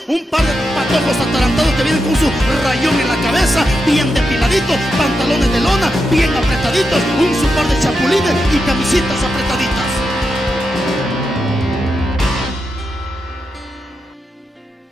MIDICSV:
0, 0, Header, 1, 4, 480
1, 0, Start_track
1, 0, Key_signature, -3, "minor"
1, 0, Tempo, 503356
1, 370, Time_signature, 4, 2, 24, 8
1, 8049, Tempo, 507614
1, 13434, End_track
2, 0, Start_track
2, 0, Title_t, "Distorted electric guitar"
2, 0, Program_c, 0, 30
2, 363, Note_on_c, 0, 48, 81
2, 371, Note_on_c, 0, 60, 84
2, 838, Note_off_c, 0, 48, 0
2, 840, Note_off_c, 0, 60, 0
2, 842, Note_on_c, 0, 46, 98
2, 844, Note_on_c, 0, 58, 112
2, 1553, Note_off_c, 0, 46, 0
2, 1557, Note_on_c, 0, 48, 77
2, 1561, Note_off_c, 0, 58, 0
2, 1565, Note_on_c, 0, 60, 99
2, 1791, Note_off_c, 0, 48, 0
2, 1802, Note_off_c, 0, 60, 0
2, 1802, Note_on_c, 0, 48, 71
2, 2000, Note_off_c, 0, 48, 0
2, 2040, Note_on_c, 0, 51, 86
2, 2047, Note_on_c, 0, 63, 78
2, 2279, Note_off_c, 0, 51, 0
2, 2283, Note_off_c, 0, 63, 0
2, 2284, Note_on_c, 0, 48, 77
2, 2292, Note_on_c, 0, 60, 93
2, 2761, Note_off_c, 0, 48, 0
2, 2765, Note_off_c, 0, 60, 0
2, 2769, Note_on_c, 0, 46, 98
2, 2775, Note_on_c, 0, 58, 116
2, 3480, Note_off_c, 0, 46, 0
2, 3484, Note_on_c, 0, 48, 92
2, 3486, Note_off_c, 0, 58, 0
2, 3490, Note_on_c, 0, 60, 99
2, 3715, Note_off_c, 0, 48, 0
2, 3723, Note_off_c, 0, 60, 0
2, 3726, Note_on_c, 0, 48, 75
2, 3921, Note_off_c, 0, 48, 0
2, 3963, Note_on_c, 0, 51, 75
2, 3972, Note_on_c, 0, 63, 95
2, 4198, Note_off_c, 0, 51, 0
2, 4202, Note_on_c, 0, 48, 80
2, 4204, Note_off_c, 0, 63, 0
2, 4213, Note_on_c, 0, 60, 98
2, 4678, Note_off_c, 0, 48, 0
2, 4684, Note_off_c, 0, 60, 0
2, 4685, Note_on_c, 0, 46, 99
2, 4694, Note_on_c, 0, 58, 104
2, 5399, Note_off_c, 0, 46, 0
2, 5404, Note_off_c, 0, 58, 0
2, 5419, Note_on_c, 0, 48, 80
2, 5424, Note_on_c, 0, 60, 81
2, 5643, Note_off_c, 0, 48, 0
2, 5649, Note_off_c, 0, 60, 0
2, 5654, Note_on_c, 0, 48, 76
2, 5843, Note_off_c, 0, 48, 0
2, 5901, Note_on_c, 0, 51, 83
2, 5905, Note_on_c, 0, 63, 90
2, 6127, Note_off_c, 0, 51, 0
2, 6130, Note_off_c, 0, 63, 0
2, 6132, Note_on_c, 0, 48, 75
2, 6134, Note_on_c, 0, 60, 92
2, 6603, Note_off_c, 0, 48, 0
2, 6604, Note_off_c, 0, 60, 0
2, 6618, Note_on_c, 0, 46, 98
2, 6622, Note_on_c, 0, 58, 111
2, 7087, Note_off_c, 0, 46, 0
2, 7088, Note_off_c, 0, 58, 0
2, 7096, Note_on_c, 0, 51, 90
2, 7100, Note_on_c, 0, 63, 89
2, 7566, Note_off_c, 0, 51, 0
2, 7568, Note_off_c, 0, 63, 0
2, 7580, Note_on_c, 0, 53, 93
2, 7584, Note_on_c, 0, 65, 101
2, 8048, Note_off_c, 0, 53, 0
2, 8051, Note_off_c, 0, 65, 0
2, 8052, Note_on_c, 0, 48, 82
2, 8073, Note_on_c, 0, 55, 82
2, 8091, Note_on_c, 0, 60, 83
2, 11541, Note_off_c, 0, 48, 0
2, 11552, Note_off_c, 0, 55, 0
2, 11561, Note_off_c, 0, 60, 0
2, 11594, Note_on_c, 0, 48, 85
2, 11616, Note_on_c, 0, 55, 95
2, 11634, Note_on_c, 0, 60, 85
2, 11813, Note_off_c, 0, 48, 0
2, 11824, Note_off_c, 0, 55, 0
2, 11833, Note_off_c, 0, 60, 0
2, 13434, End_track
3, 0, Start_track
3, 0, Title_t, "Picked electric bass"
3, 0, Program_c, 1, 34
3, 369, Note_on_c, 1, 36, 88
3, 817, Note_off_c, 1, 36, 0
3, 839, Note_on_c, 1, 34, 88
3, 1529, Note_off_c, 1, 34, 0
3, 1565, Note_on_c, 1, 36, 84
3, 1792, Note_off_c, 1, 36, 0
3, 1802, Note_on_c, 1, 36, 77
3, 2030, Note_off_c, 1, 36, 0
3, 2046, Note_on_c, 1, 39, 95
3, 2273, Note_off_c, 1, 39, 0
3, 2286, Note_on_c, 1, 36, 99
3, 2735, Note_off_c, 1, 36, 0
3, 2767, Note_on_c, 1, 34, 99
3, 3451, Note_off_c, 1, 34, 0
3, 3489, Note_on_c, 1, 36, 96
3, 3713, Note_off_c, 1, 36, 0
3, 3722, Note_on_c, 1, 36, 82
3, 3949, Note_off_c, 1, 36, 0
3, 3967, Note_on_c, 1, 39, 90
3, 4192, Note_off_c, 1, 39, 0
3, 4210, Note_on_c, 1, 36, 109
3, 4656, Note_off_c, 1, 36, 0
3, 4691, Note_on_c, 1, 34, 78
3, 5371, Note_off_c, 1, 34, 0
3, 5407, Note_on_c, 1, 36, 90
3, 5631, Note_off_c, 1, 36, 0
3, 5637, Note_on_c, 1, 36, 77
3, 5865, Note_off_c, 1, 36, 0
3, 5889, Note_on_c, 1, 39, 89
3, 6112, Note_off_c, 1, 39, 0
3, 6127, Note_on_c, 1, 36, 88
3, 6574, Note_off_c, 1, 36, 0
3, 6600, Note_on_c, 1, 34, 88
3, 7051, Note_off_c, 1, 34, 0
3, 7087, Note_on_c, 1, 39, 89
3, 7535, Note_off_c, 1, 39, 0
3, 7575, Note_on_c, 1, 41, 99
3, 8021, Note_off_c, 1, 41, 0
3, 8058, Note_on_c, 1, 36, 106
3, 11507, Note_off_c, 1, 36, 0
3, 11603, Note_on_c, 1, 36, 88
3, 11802, Note_off_c, 1, 36, 0
3, 13434, End_track
4, 0, Start_track
4, 0, Title_t, "Drums"
4, 369, Note_on_c, 9, 46, 54
4, 370, Note_on_c, 9, 36, 97
4, 464, Note_off_c, 9, 46, 0
4, 465, Note_off_c, 9, 36, 0
4, 747, Note_on_c, 9, 38, 33
4, 842, Note_off_c, 9, 38, 0
4, 846, Note_on_c, 9, 46, 67
4, 859, Note_on_c, 9, 38, 119
4, 942, Note_off_c, 9, 46, 0
4, 954, Note_off_c, 9, 38, 0
4, 1331, Note_on_c, 9, 36, 105
4, 1332, Note_on_c, 9, 46, 55
4, 1426, Note_off_c, 9, 36, 0
4, 1428, Note_off_c, 9, 46, 0
4, 1570, Note_on_c, 9, 36, 96
4, 1665, Note_off_c, 9, 36, 0
4, 1807, Note_on_c, 9, 46, 55
4, 1820, Note_on_c, 9, 38, 91
4, 1903, Note_off_c, 9, 46, 0
4, 1915, Note_off_c, 9, 38, 0
4, 1945, Note_on_c, 9, 38, 28
4, 2041, Note_off_c, 9, 38, 0
4, 2051, Note_on_c, 9, 36, 90
4, 2147, Note_off_c, 9, 36, 0
4, 2290, Note_on_c, 9, 46, 54
4, 2291, Note_on_c, 9, 36, 102
4, 2385, Note_off_c, 9, 46, 0
4, 2386, Note_off_c, 9, 36, 0
4, 2767, Note_on_c, 9, 46, 60
4, 2779, Note_on_c, 9, 38, 105
4, 2862, Note_off_c, 9, 46, 0
4, 2875, Note_off_c, 9, 38, 0
4, 3253, Note_on_c, 9, 36, 112
4, 3253, Note_on_c, 9, 46, 50
4, 3348, Note_off_c, 9, 36, 0
4, 3348, Note_off_c, 9, 46, 0
4, 3492, Note_on_c, 9, 36, 91
4, 3587, Note_off_c, 9, 36, 0
4, 3732, Note_on_c, 9, 46, 49
4, 3744, Note_on_c, 9, 38, 97
4, 3827, Note_off_c, 9, 46, 0
4, 3839, Note_off_c, 9, 38, 0
4, 3872, Note_on_c, 9, 38, 33
4, 3967, Note_off_c, 9, 38, 0
4, 3974, Note_on_c, 9, 36, 86
4, 4069, Note_off_c, 9, 36, 0
4, 4210, Note_on_c, 9, 46, 51
4, 4212, Note_on_c, 9, 36, 98
4, 4306, Note_off_c, 9, 46, 0
4, 4307, Note_off_c, 9, 36, 0
4, 4687, Note_on_c, 9, 46, 59
4, 4699, Note_on_c, 9, 38, 118
4, 4782, Note_off_c, 9, 46, 0
4, 4795, Note_off_c, 9, 38, 0
4, 5171, Note_on_c, 9, 46, 56
4, 5172, Note_on_c, 9, 36, 94
4, 5266, Note_off_c, 9, 46, 0
4, 5267, Note_off_c, 9, 36, 0
4, 5413, Note_on_c, 9, 36, 85
4, 5508, Note_off_c, 9, 36, 0
4, 5657, Note_on_c, 9, 46, 51
4, 5669, Note_on_c, 9, 38, 103
4, 5752, Note_off_c, 9, 46, 0
4, 5765, Note_off_c, 9, 38, 0
4, 5790, Note_on_c, 9, 38, 29
4, 5885, Note_off_c, 9, 38, 0
4, 5894, Note_on_c, 9, 36, 90
4, 5990, Note_off_c, 9, 36, 0
4, 6133, Note_on_c, 9, 36, 108
4, 6135, Note_on_c, 9, 46, 55
4, 6229, Note_off_c, 9, 36, 0
4, 6231, Note_off_c, 9, 46, 0
4, 6509, Note_on_c, 9, 38, 32
4, 6605, Note_off_c, 9, 38, 0
4, 6612, Note_on_c, 9, 46, 56
4, 6625, Note_on_c, 9, 38, 116
4, 6708, Note_off_c, 9, 46, 0
4, 6720, Note_off_c, 9, 38, 0
4, 7092, Note_on_c, 9, 46, 53
4, 7093, Note_on_c, 9, 36, 102
4, 7187, Note_off_c, 9, 46, 0
4, 7189, Note_off_c, 9, 36, 0
4, 7334, Note_on_c, 9, 36, 90
4, 7429, Note_off_c, 9, 36, 0
4, 7585, Note_on_c, 9, 38, 50
4, 7680, Note_off_c, 9, 38, 0
4, 7812, Note_on_c, 9, 45, 100
4, 7907, Note_off_c, 9, 45, 0
4, 7951, Note_on_c, 9, 38, 92
4, 8046, Note_off_c, 9, 38, 0
4, 8058, Note_on_c, 9, 36, 94
4, 8060, Note_on_c, 9, 49, 75
4, 8152, Note_off_c, 9, 36, 0
4, 8155, Note_off_c, 9, 49, 0
4, 8295, Note_on_c, 9, 36, 58
4, 8296, Note_on_c, 9, 49, 38
4, 8389, Note_off_c, 9, 36, 0
4, 8391, Note_off_c, 9, 49, 0
4, 8417, Note_on_c, 9, 57, 39
4, 8512, Note_off_c, 9, 57, 0
4, 8535, Note_on_c, 9, 36, 72
4, 8538, Note_on_c, 9, 49, 51
4, 8630, Note_off_c, 9, 36, 0
4, 8633, Note_off_c, 9, 49, 0
4, 8661, Note_on_c, 9, 57, 42
4, 8756, Note_off_c, 9, 57, 0
4, 8774, Note_on_c, 9, 36, 65
4, 8777, Note_on_c, 9, 49, 50
4, 8869, Note_off_c, 9, 36, 0
4, 8872, Note_off_c, 9, 49, 0
4, 8898, Note_on_c, 9, 57, 47
4, 8992, Note_off_c, 9, 57, 0
4, 9012, Note_on_c, 9, 36, 53
4, 9013, Note_on_c, 9, 49, 44
4, 9107, Note_off_c, 9, 36, 0
4, 9108, Note_off_c, 9, 49, 0
4, 9134, Note_on_c, 9, 57, 50
4, 9228, Note_off_c, 9, 57, 0
4, 9251, Note_on_c, 9, 36, 66
4, 9252, Note_on_c, 9, 49, 52
4, 9346, Note_off_c, 9, 36, 0
4, 9346, Note_off_c, 9, 49, 0
4, 9371, Note_on_c, 9, 57, 49
4, 9465, Note_off_c, 9, 57, 0
4, 9490, Note_on_c, 9, 36, 55
4, 9493, Note_on_c, 9, 49, 44
4, 9585, Note_off_c, 9, 36, 0
4, 9588, Note_off_c, 9, 49, 0
4, 9617, Note_on_c, 9, 57, 48
4, 9712, Note_off_c, 9, 57, 0
4, 9730, Note_on_c, 9, 36, 64
4, 9735, Note_on_c, 9, 49, 58
4, 9825, Note_off_c, 9, 36, 0
4, 9829, Note_off_c, 9, 49, 0
4, 9856, Note_on_c, 9, 57, 56
4, 9951, Note_off_c, 9, 57, 0
4, 9971, Note_on_c, 9, 36, 57
4, 9976, Note_on_c, 9, 49, 44
4, 10065, Note_off_c, 9, 36, 0
4, 10070, Note_off_c, 9, 49, 0
4, 10092, Note_on_c, 9, 57, 52
4, 10187, Note_off_c, 9, 57, 0
4, 10227, Note_on_c, 9, 38, 84
4, 10322, Note_off_c, 9, 38, 0
4, 10339, Note_on_c, 9, 38, 90
4, 10434, Note_off_c, 9, 38, 0
4, 10453, Note_on_c, 9, 48, 98
4, 10547, Note_off_c, 9, 48, 0
4, 10569, Note_on_c, 9, 48, 90
4, 10663, Note_off_c, 9, 48, 0
4, 10688, Note_on_c, 9, 48, 91
4, 10783, Note_off_c, 9, 48, 0
4, 10808, Note_on_c, 9, 47, 92
4, 10903, Note_off_c, 9, 47, 0
4, 10925, Note_on_c, 9, 47, 91
4, 11019, Note_off_c, 9, 47, 0
4, 11043, Note_on_c, 9, 45, 105
4, 11138, Note_off_c, 9, 45, 0
4, 11161, Note_on_c, 9, 45, 98
4, 11256, Note_off_c, 9, 45, 0
4, 11287, Note_on_c, 9, 45, 95
4, 11381, Note_off_c, 9, 45, 0
4, 11404, Note_on_c, 9, 43, 94
4, 11499, Note_off_c, 9, 43, 0
4, 11531, Note_on_c, 9, 43, 85
4, 11602, Note_on_c, 9, 36, 91
4, 11603, Note_on_c, 9, 49, 102
4, 11615, Note_on_c, 9, 38, 91
4, 11626, Note_off_c, 9, 43, 0
4, 11697, Note_off_c, 9, 36, 0
4, 11697, Note_off_c, 9, 49, 0
4, 11709, Note_off_c, 9, 38, 0
4, 13434, End_track
0, 0, End_of_file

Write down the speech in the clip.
Un par de patojos atarantados que vienen con su rayón en la cabeza, bien depiladitos, pantalones de lona, bien apretaditos, un su par de chapulines y camisitas apretaditas.